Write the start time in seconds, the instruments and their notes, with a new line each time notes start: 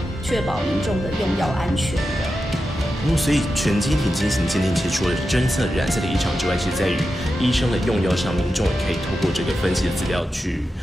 Already playing: tonewheel organ C4 F4 A4 F5, upright piano F4 A4 C5
0.00 overdriven electric guitar F2 C3
0.28 overdriven electric guitar F2 C3, electric slide guitar C5
0.56 overdriven electric guitar F2 C3 F3, electric slide guitar D5
0.83 overdriven electric guitar F2 C3, upright piano F4 A4 C5, electric slide guitar C5
1.12 overdriven electric guitar F2 C3 F3
1.40 overdriven electric guitar F2 C3, electric slide guitar C5, snare
1.68 overdriven electric guitar F2 C3, mid tom
1.82 floor tom
1.95 fingered electric bass D1, overdriven electric guitar D2 A2 D3 A3 E4, tonewheel organ D4 E4 A4 E5, upright piano E4 A4 D5, electric slide guitar D5, kick, crash
2.24 electric slide guitar E5, ride
2.52 snare, ride
2.65 electric slide guitar D5
2.78 fingered electric bass C2, overdriven electric guitar A2 D3, electric slide guitar D5, ride
2.82 overdriven electric guitar D2
2.96 snare
3.08 fingered electric bass E1, electric slide guitar D5, kick, ride
3.35 upright piano E4 A4 D5, ride
3.49 fingered electric bass D1
3.64 electric slide guitar C5, snare, ride
3.91 fingered electric bass C2, overdriven electric guitar C3 G3 C4 E4 G4 C5, tonewheel organ C4 E4 G4 E5, upright piano E4 G4 C5, kick, ride
4.20 fingered electric bass C2, electric slide guitar D5, ride
4.48 electric slide guitar E5, ride
4.75 overdriven electric guitar C3 G3, snare, ride
4.79 overdriven electric guitar C4
5.04 fingered electric bass A1, electric slide guitar D5, ride
5.19 snare
5.32 fingered electric bass E1, electric slide guitar D5, kick, ride
5.58 upright piano E4 G4 D5, ride
5.73 fingered electric bass E1
5.87 electric slide guitar F5, snare, ride
6.14 fingered electric bass F1, overdriven electric guitar F2 C3 F3 A3 C4 F4, tonewheel organ C4 F4 A4 F5, upright piano F4 A4 C5, kick, crash
6.41 fingered electric bass F1, electric slide guitar F5
6.71 electric slide guitar D5, ride
6.98 overdriven electric guitar F2 C3 F3, snare, ride
7.25 fingered electric bass D2, electric slide guitar C5, ride
7.54 fingered electric bass A1, kick, ride
7.66 electric slide guitar A#4
7.81 upright piano F4 A4 C5, ride
7.95 fingered electric bass F2
8.10 electric slide guitar C5, snare, ride
8.38 fingered electric bass F1, upright piano F4 A4 C5, kick, ride
8.64 fingered electric bass C2, overdriven electric guitar C3 G3 C4 E4 G4 C5, tonewheel organ C4 E4 G4 E5, upright piano E4 G4 C5, electric slide guitar D5, kick, ride
8.94 ride
9.07 electric slide guitar C5
9.22 snare, ride
9.48 fingered electric bass A1, overdriven electric guitar C3 G3 C4, electric slide guitar C5, ride
9.65 snare
9.77 fingered electric bass E1, kick, ride
10.04 fingered electric bass G1, upright piano E4 G4 C5, ride
10.11 electric slide guitar A#4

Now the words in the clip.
确保民众的用药安全的。哦，所以全基因体基因型鉴定，其实除了侦测染色体异常之外，其实在于医生的用药上，民众也可以透过这个分析的资料去